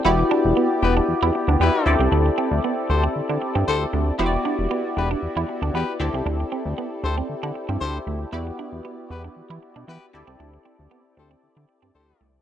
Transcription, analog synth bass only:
\new Staff \with { instrumentName = "Analog synth bass" } { \clef bass \time 4/4 \key d \mixolydian \tempo 4 = 116 e,,8 r16 e,,16 r8 e,,8 e,16 e,16 r16 d,16 e,16 r16 d,16 c,16 | d,8 r16 d,16 r8 d,8 d16 d16 r16 g,16 d,8 d,8 | e,,8 r16 e,,16 r8 e,,8 e,16 e,16 r16 d,16 e,16 r16 d,16 c,16 | d,8 r16 d,16 r8 d,8 d16 d16 r16 g,16 d,8 d,8 |
e,8 r16 e,16 r8 e,8 e16 e16 r16 b,16 e16 r16 d,16 c,16 | d,8 r16 d,16 r8 d,8 d16 d16 r16 g,16 d,8 c,8 | }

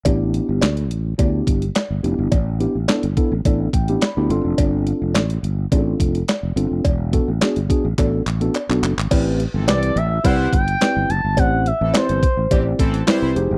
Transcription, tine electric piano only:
\new Staff \with { instrumentName = "Tine electric piano" } { \time 4/4 \key a \minor \tempo 4 = 106 << { r1 | r2 r8 g''8 b''8 c'''8 | r1 | r1 |
\key a \dorian r1 | r1 | } \\ { <b d' e' g'>4 r4 <b d' e' g'>8. r8. <b d' e' g'>8 | r8 <b d' e' g'>16 r16 <b d' e' a'>16 r16 <b d' e' a'>16 r16 <b d' e' a'>8 r16 <b d' e' g'>16 r16 <b d' e' g'>16 <c' d' f' a'>8~ | <c' d' f' a'>4 r4 <c' d' f' gis' a'>8. r8. <c' d' f' a'>8 | r8 <b d' fis' a'>16 r16 <b d' fis' gis'>16 r16 <b d' fis' gis'>16 r16 <b d' fis' a'>8 r16 <b d' fis' a'>16 r16 <b d' fis' a'>8 r16 |
<c' e' g' b'>8 r8 <c' e' g' b'>8 r8 <c' e' g' b'>8 r8 <c' e' g' b'>8 r8 | <c' e' g' c''>8 r8 <c' e' g' b'>8 r8 <c' e' g' d''>8 r8 <c' e' g' b'>8 <ees' g' aes' c''>8 | } >> }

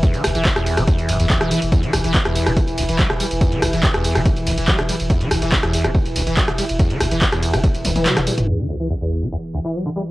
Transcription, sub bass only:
\new Staff \with { instrumentName = "Sub bass" } { \clef bass \time 4/4 \key e \minor \tempo 4 = 142 r16 e,,16 e,,16 e,,16 r16 e,,16 r16 e,,16 r16 e,,16 e,,16 e,,16 r16 e,,16 r16 e,,16 | r16 e,,16 e,,16 e,,16 r16 e,,16 r16 e,,16 r16 e,,16 e,,16 e,,16 r16 e,,16 r16 e,,16 | r16 e,,16 e,,16 e,,16 r16 e,,16 r16 e,,16 r16 e,,16 e,,16 e,,16 r16 e,,16 r16 e,,16 | r16 e,,16 e,,16 e,,16 r16 e,,16 r16 e,,16 r16 e,,16 e,,16 e,,16 r16 e,,16 r16 e,,16 |
r16 e,,16 e,,16 e,,16 r16 e,,16 r16 e,,16 r16 e,,16 e,,16 e,,16 r16 e,,16 r16 e,,16 | r1 | }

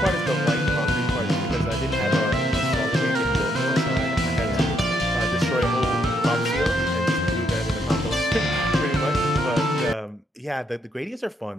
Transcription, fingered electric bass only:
\new Staff \with { instrumentName = "Fingered electric bass" } { \clef bass \time 4/4 \key d \minor \tempo 4 = 145 d,16 r16 d8 r16 d8. b,8 r16 g,8. c,16 r16 | c,8. g,8 r16 c8 r16 c8 r16 c8. c,16~ | c,16 r16 c8 r16 c8. e,8 r16 c,8. bes,,16 r16 | bes,,8. f,8 r16 bes,8 r16 bes,8 r16 bes,8. fis,,16 |
f,,8 f,8 r16 f,8. a,,8 r16 f,,8. a,,16 r16 | d,8. a,,8 r16 d8 r16 d8 r16 d8. d,16 | }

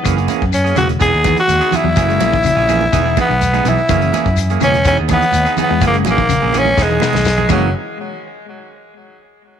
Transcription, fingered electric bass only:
\new Staff \with { instrumentName = "Fingered electric bass" } { \clef bass \time 4/4 \key fis \mixolydian \tempo 4 = 125 fis,,8 r16 fis,8. e,,8 e,,16 dis,8 r16 dis,16 r8 e,16 | fis,,8 ais,,8. ais,,8. e,,8 r16 b,,8. b,,16 r16 | fis,,8 r16 fis,8. e,,8 e,,16 dis,8 r16 dis,16 r8 e,16 | fis,,8 ais,,8. ais,,8. e,,8 r16 b,,8. fis,,8 |
r1 | }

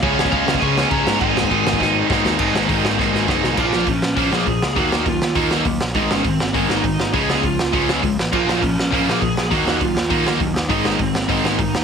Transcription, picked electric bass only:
\new Staff \with { instrumentName = "Picked electric bass" } { \clef bass \time 4/4 \key aes \mixolydian \tempo 4 = 202 des,8 des,8 des,8 des,8 des,4 des,8 aes,8 | aes,,8 aes,,8 aes,,8 aes,,8 aes,,4 aes,,8 ees,8 | aes,,8 aes,,8 aes,,8 aes,,8 aes,,8 aes,,8 ges,,8 c,8 | bes,,8 bes,,8 bes,,8 bes,,8 bes,,8 bes,,8 bes,,8 des,8 |
ees,8 ees,8 ees,8 ees,8 ees,8 ees,8 ees,8 bes,,8 | aes,,8 aes,,8 aes,,8 aes,,8 aes,,8 aes,,8 aes,,8 aes,,8 | des,8 des,8 des,8 des,8 des,8 des,8 des,8 a,,8 | bes,,8 bes,,8 bes,,8 bes,,8 bes,,8 bes,,8 bes,,8 bes,,8 |
ees,8 ees,8 ees,8 ees,8 ees,8 ees,8 ees,8 ees,8 | aes,,8 aes,,8 aes,,8 aes,,8 aes,,8 aes,,8 aes,,8 ees,8 | }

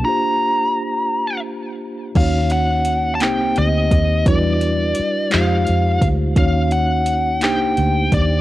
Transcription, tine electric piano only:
\new Staff \with { instrumentName = "Tine electric piano" } { \time 6/8 \key c \major \tempo 4. = 57 <bes d' f' g' c''>2. | <bes des' ees' ges' des''>4. <bes c' ees' g' c''>4. | <fis g d' e' fis' b'>4. <aes ees' f' g' c''>4. | <bes des' ees' ges' des''>4. <bes d' ees' g' c''>4. | }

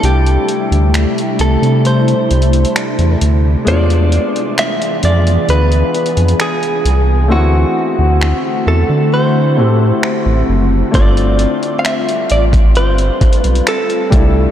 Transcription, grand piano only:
\new Staff \with { instrumentName = "Grand piano" } { \time 4/4 \key g \mixolydian \tempo 4 = 66 <g a d' e'>2.~ <g a d' e'>8 r8 | <gis b d' f'>1 | <a c' e' fis'>2~ <a c' e' fis'>8 <a c' e' g' a'>4. | <a c' d' f'>2.~ <a c' d' f'>8 <g a d' e'>8 | }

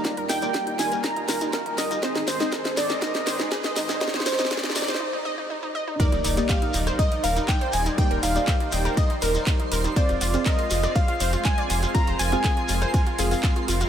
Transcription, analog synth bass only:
\new Staff \with { instrumentName = "Analog synth bass" } { \clef bass \time 4/4 \key ees \major \tempo 4 = 121 r16 ees,,16 ees,,16 r8. ees,,16 r8. ees,,16 r8. ees,,16 r16 | r16 aes,,16 aes,,16 r8. aes,,16 r8. aes,,16 r8. aes,,16 r16 | r16 aes,,16 aes,,16 r8. aes,,16 r2 r16 | r16 ees,,16 ees,,16 r8. ees,,16 r8. ees,,16 r8. ees,,16 r16 |
r16 ees,,16 ees,,16 r8. ees,,16 r8. ees,,16 r8. ees,,16 r16 | r16 f,,16 f,,16 r8. f,,16 r8. f,,16 r8. f,,16 r16 | r16 f,,16 f,,16 r8. f,,16 r8. f,,16 r8. f,,16 r16 | }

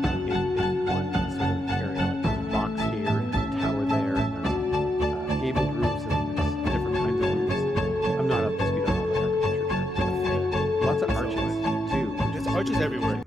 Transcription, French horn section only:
\new Staff \with { instrumentName = "French horn section" } { \time 4/4 \key fis \minor \tempo 4 = 109 fis'4. d'8 cis'4 cis'4 | a4. b8 cis'2 | fis'4. e'8 d'4 d'4 | fis'4. gis'8 a'4. b'8 |
a'4. fis'8 fis'4 a'4 | e'4. d'8 cis'4. b8 | }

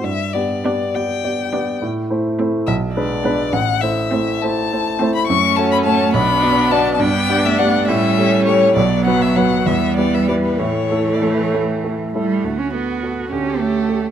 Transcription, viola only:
\new Staff \with { instrumentName = "Viola" } { \time 6/8 \key a \dorian \tempo 4. = 68 r4 d'8 r4 d'8 | r4 c'8 r4 b8 | r4 c'8 r4 c'8 | \key a \mixolydian cis'4. d'4. |
d'4. cis'4. | b4. b4. | a2~ a8 r8 | fis'4. g'4. | }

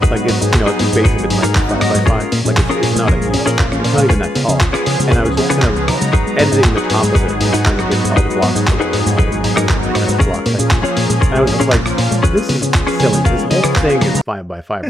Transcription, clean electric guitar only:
\new Staff \with { instrumentName = "Clean electric guitar" } { \time 4/4 \key gis \dorian \tempo 4 = 118 << { r2. fis''8 dis''8 | r1 | r1 | r1 |
r1 | r1 | r4. gis''8 eis''8 dis''8 eis''4 | } \\ { <dis' fis' gis' b'>8 r8. <dis' fis' gis' b'>16 r8 <dis' fis' gis' b'>8 r16 <dis' fis' gis' ais'>16 r4 | <cis' eis' gis' ais'>8 r8. <cis' eis' gis' ais'>16 r8 <cis' eis' gis' ais'>8 r16 <cis' eis' gis' ais'>16 r4 | <cis' eis' gis' b'>8 r8. <cis' eis' gis' b'>16 r8 <cis' eis' gis' b'>8 r16 <cis' eis' gis' b'>16 r4 | <dis' fis' gis' b'>8 r8. <dis' fis' gis' b'>16 r8 <dis' fis' gis' b'>8 r16 <dis' fis' gis' b'>16 r4 |
<dis' fis' gis' b'>8 r8. <dis' fis' gis' b'>16 r8 <dis' fis' gis' b'>8 r16 <dis' fis' gis' ais'>16 r4 | <cis' eis' gis' ais'>8 r8. <cis' eis' gis' cis''>16 r8 <cis' eis' gis' ais'>8 r16 <cis' eis' gis' ais'>16 r4 | <cis' eis' gis' b'>8 r8. <cis' eis' gis' b'>16 r8 <cis' eis' gis' ais'>8 r16 <cis' eis' gis' b'>16 r4 | } >> }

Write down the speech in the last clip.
Like it's you know at the base of it might be five by five. Like it's it's not a huge thing. It's not even that tall. And I was just kind of editing the top of it and trying to get all the blocks the way that I wanted and changing the different block types and and I was just like this is silly. This whole thing is five by five.